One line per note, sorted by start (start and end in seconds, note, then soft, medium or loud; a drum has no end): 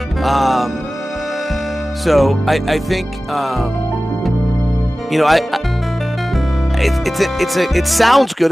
0.00 0.13 C3 soft
0.00 0.13 E3 soft
0.00 0.14 G3 medium
0.00 0.10 D4 medium
0.07 0.76 D2 loud
0.07 2.12 D#3 medium
0.07 2.13 F#3 medium
0.07 2.16 C5 medium
0.07 2.16 F#5 medium
0.11 2.15 A3 medium
0.11 2.16 C4 medium
0.11 2.16 D#6 medium
0.16 0.46 C4 medium
0.16 2.17 D4 medium
0.50 0.80 D4 medium
0.81 2.50 D4 loud
0.81 muted upright bass stroke soft
1.15 muted upright bass stroke soft
1.50 2.19 D2 medium
2.13 3.51 F3 medium
2.13 3.52 G3 medium
2.18 2.83 G1 loud
2.18 3.54 A3 medium
2.18 3.55 C4 medium
2.18 4.23 G4 medium
2.18 4.23 G5 medium
2.18 6.28 C6 medium
2.24 3.56 D4 medium
2.88 3.19 G1 medium
3.22 muted upright bass stroke soft
3.56 4.21 A1 medium
3.56 3.90 G3 soft
3.56 3.89 E4 medium
3.56 3.73 E5 medium
3.75 3.90 F5 medium
3.92 4.08 A3 medium
3.92 4.08 F4 medium
3.92 4.23 A5 medium
4.09 4.20 F3 soft
4.09 4.30 D4 medium
4.21 6.26 F3 medium
4.21 6.29 A4 medium
4.21 6.27 A4 medium
4.21 6.29 D5 medium
4.25 4.90 A#1 loud
4.25 6.29 A#3 medium
4.25 6.30 C4 medium
4.32 6.31 D4 medium
4.95 5.28 A#3 medium
4.95 muted upright bass stroke soft
5.30 5.50 A#3 medium
5.30 muted upright bass stroke soft
5.49 5.64 D4 medium
5.64 6.28 A#1 medium
5.64 5.80 F4 medium
5.82 5.97 E4 medium
6.00 6.15 D4 medium
6.18 6.32 F4 medium
6.29 6.37 D#3 soft
6.29 8.26 G3 medium
6.29 8.26 B4 medium
6.29 8.26 E5 medium
6.29 8.26 D6 medium
6.33 6.97 C2 loud
6.33 8.26 E3 medium
6.33 8.26 C4 medium
6.33 6.65 E4 medium
6.33 8.26 B4 medium
6.39 8.26 D4 medium
6.69 6.84 E4 medium
6.87 7.06 E4 medium
7.02 7.33 C2 medium
7.02 7.74 C4 loud
7.37 muted upright bass stroke soft
7.71 8.26 D2 loud
7.71 7.92 D4 medium
7.91 8.06 E4 loud
8.07 8.26 G4 loud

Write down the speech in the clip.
Um, so I, I think, um, you know, I, I it, it's a, it's a, it sounds good.